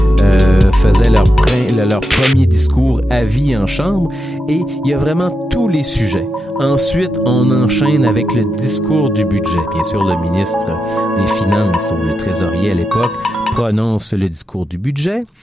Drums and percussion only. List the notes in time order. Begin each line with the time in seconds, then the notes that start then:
0.18 closed hi-hat
0.39 open hi-hat
0.61 kick, closed hi-hat
0.73 low woodblock
0.95 closed hi-hat, low woodblock
1.04 closed hi-hat
1.16 low woodblock
1.26 kick, closed hi-hat
1.38 low woodblock
1.47 snare, closed hi-hat
1.69 closed hi-hat
1.90 closed hi-hat
2.02 snare
2.12 clap, open hi-hat
2.24 clap
2.67 low woodblock
2.89 low woodblock
3.10 low woodblock
4.40 low woodblock
4.61 low woodblock
4.83 low woodblock
6.13 low woodblock
6.34 low woodblock
6.56 low woodblock
7.85 low woodblock
8.07 low woodblock
8.28 low woodblock
9.58 low woodblock
9.79 low woodblock
10.01 low woodblock
11.31 low woodblock
11.52 low woodblock
11.74 low woodblock
13.03 low woodblock
13.25 low woodblock
13.47 low woodblock